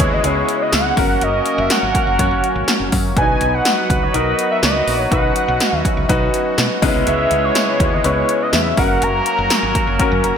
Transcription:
Already playing: analog synth pad C#3 G#3 B3 E4 F#4, grand piano G#3 B3 C#4 E4 B4, horn section G#3 C#4 E4 G#4, analog synth lead C#5
0.00 fretless electric bass D#2, kick, closed hi-hat
0.13 analog synth lead D#5
0.23 fretless electric bass C#2, grand piano G#3 B3 C#4 E4 G#4, analog synth lead C#5, closed hi-hat
0.49 closed hi-hat
0.62 analog synth lead D#5
0.72 fretless electric bass C#2, analog synth lead F#5, snare, closed hi-hat, tambourine
0.97 fretless electric bass F#1, analog synth pad F#3 A#3 C#4, horn section A#3 C#4 F#4 A#4, grand piano C#4 F#4 A#4, kick, open hi-hat
1.21 fretless electric bass F#1, analog synth lead D#5, closed hi-hat
1.46 closed hi-hat
1.58 fretless electric bass F#1, analog synth lead E5
1.70 analog synth lead F#5, snare, closed hi-hat, tambourine
1.83 fretless electric bass G#1
1.95 kick, closed hi-hat
2.07 fretless electric bass F#1
2.19 fretless electric bass F#2, grand piano C#4 F#4 C#5, kick, closed hi-hat
2.31 fretless electric bass F#1
2.44 closed hi-hat
2.55 fretless electric bass G#1
2.68 snare, closed hi-hat, tambourine
2.80 fretless electric bass F#1
2.92 fretless electric bass F#2, kick, open hi-hat
3.16 fretless electric bass B1, analog synth pad B3 F#4, horn section B3 D#4 F#4 B4, grand piano D4 F#4 B4, analog synth lead G#5, kick, closed hi-hat
3.22 grand piano D#4
3.41 fretless electric bass B1, closed hi-hat
3.55 analog synth lead F#5
3.65 snare, closed hi-hat, tambourine
3.90 fretless electric bass C#2, kick, closed hi-hat
4.03 analog synth lead C#5
4.14 fretless electric bass B1, grand piano D#4 F#4 A#4, analog synth lead D#5, closed hi-hat
4.39 closed hi-hat
4.52 analog synth lead E5
4.63 fretless electric bass C#2, analog synth lead D#5, snare, closed hi-hat, tambourine
4.87 fretless electric bass A#1, open hi-hat
5.11 fretless electric bass B1, analog synth pad C#4, grand piano D#4 F#4 B4, analog synth lead F#5, kick, closed hi-hat
5.36 closed hi-hat
5.48 fretless electric bass B1
5.60 snare, closed hi-hat, tambourine
5.73 fretless electric bass D#2
5.79 analog synth lead E5
5.85 kick, closed hi-hat
5.97 fretless electric bass C#2
6.09 fretless electric bass B1, grand piano D#4 F#4 B4, kick, closed hi-hat
6.34 closed hi-hat
6.58 fretless electric bass B2, snare, closed hi-hat, tambourine
6.82 fretless electric bass C#2, analog synth pad C#3 G#3 B3 E4, grand piano G#3 B3 C#4 D#4 B4, horn section C#4 E4 G#4 C#5, kick, open hi-hat
6.89 grand piano E4
6.94 fretless electric bass C2
7.07 fretless electric bass C#2, analog synth lead E5, closed hi-hat
7.31 fretless electric bass C#2, closed hi-hat
7.45 analog synth lead C#5
7.55 snare, closed hi-hat, tambourine
7.80 fretless electric bass D#2, kick, closed hi-hat
7.93 analog synth lead D#5
8.04 fretless electric bass C#2, grand piano G#3 B3 C#4 E4 B4, analog synth lead C#5, closed hi-hat
8.29 closed hi-hat
8.42 analog synth lead D#5
8.53 fretless electric bass E2, analog synth lead E5, snare, closed hi-hat, tambourine
8.77 fretless electric bass F#1, analog synth pad F#3 A#3 C#4, horn section A#3 C#4 F#4 A#4, grand piano C#4 F#4 A#4, analog synth lead F#5, kick, open hi-hat
9.02 fretless electric bass F#1, analog synth lead A#5, closed hi-hat
9.26 closed hi-hat
9.39 fretless electric bass F#1
9.50 snare, closed hi-hat, tambourine
9.63 fretless electric bass G#1
9.75 kick, closed hi-hat
9.87 fretless electric bass F#1
9.99 grand piano C#4 F#4 A#4, kick, closed hi-hat
10.12 fretless electric bass F#2
10.24 fretless electric bass F#1, grand piano A#5, closed hi-hat

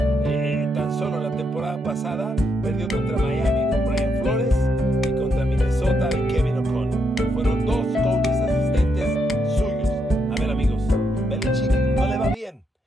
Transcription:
Already playing: steel-string acoustic guitar D3 A3 F#4
0.00 upright bass C2, steel-string acoustic guitar D4, electric slide guitar D5
0.25 steel-string acoustic guitar D3
0.53 steel-string acoustic guitar A3
0.79 steel-string acoustic guitar F#4
1.04 steel-string acoustic guitar D4
1.32 steel-string acoustic guitar A3
1.59 steel-string acoustic guitar D4
1.85 steel-string acoustic guitar A3
2.11 steel-string acoustic guitar D4
2.38 upright bass A1, steel-string acoustic guitar A2, kick, shaker
2.63 steel-string acoustic guitar G3, shaker
2.90 upright bass B1, steel-string acoustic guitar C4, electric slide guitar A4, finger snap, shaker
3.16 upright bass C2, steel-string acoustic guitar G4, electric slide guitar A4, kick, shaker
3.43 steel-string acoustic guitar C4, electric slide guitar E5, kick, shaker
3.71 upright bass A1, steel-string acoustic guitar G3, electric slide guitar D5, shaker
3.86 shaker
3.97 steel-string acoustic guitar G4, finger snap, shaker
4.23 upright bass B1, steel-string acoustic guitar C4, electric slide guitar C5, shaker
4.50 upright bass C2, steel-string acoustic guitar C3, kick, shaker
4.78 upright bass C2, steel-string acoustic guitar G3, shaker
4.92 shaker
5.03 upright bass G1, finger snap, shaker
5.31 upright bass C2, steel-string acoustic guitar G4, kick, shaker
5.58 steel-string acoustic guitar B3, electric slide guitar B4, kick, shaker
5.84 upright bass B1, steel-string acoustic guitar G3, electric slide guitar C5, kick, shaker
6.11 upright bass A1, steel-string acoustic guitar G4, electric slide guitar A4, finger snap, shaker
6.38 upright bass B1, steel-string acoustic guitar B2, kick, shaker
6.65 steel-string acoustic guitar B2, shaker
6.91 steel-string acoustic guitar A3, shaker
7.17 upright bass G1, steel-string acoustic guitar D4, electric slide guitar A4, finger snap, shaker
7.44 upright bass A1, steel-string acoustic guitar G4, electric slide guitar A4, kick, shaker
7.60 shaker
7.69 steel-string acoustic guitar D4, kick, shaker
7.95 upright bass B1, steel-string acoustic guitar A3, electric slide guitar E5, shaker
8.11 shaker
8.24 steel-string acoustic guitar G4, finger snap, shaker
8.48 upright bass C2, steel-string acoustic guitar D4, electric slide guitar D5, shaker
8.75 upright bass D2, steel-string acoustic guitar D3, electric slide guitar B4, kick, shaker
9.01 upright bass D2, steel-string acoustic guitar A3, electric slide guitar D5, shaker
9.16 electric slide guitar D5
9.30 upright bass A1, steel-string acoustic guitar B3, finger snap, shaker
9.57 upright bass D2, steel-string acoustic guitar F#4, kick, shaker
9.84 steel-string acoustic guitar B3, kick, shaker
10.10 upright bass B1, steel-string acoustic guitar A3, kick, shaker
10.37 upright bass A1, steel-string acoustic guitar F#4, finger snap, shaker
10.63 upright bass G1, steel-string acoustic guitar B3, kick, shaker
10.88 upright bass A1, steel-string acoustic guitar A2, felt piano A3 E4 G4 C5, kick, shaker
11.17 steel-string acoustic guitar G3, shaker
11.42 upright bass B1, steel-string acoustic guitar C4, finger snap, shaker
11.47 electric slide guitar C5
11.69 upright bass C2, steel-string acoustic guitar G4, kick, shaker
11.73 electric slide guitar C5
11.96 steel-string acoustic guitar C4, electric slide guitar G5, kick, shaker
12.23 upright bass A1, steel-string acoustic guitar G3, electric slide guitar F#5, shaker

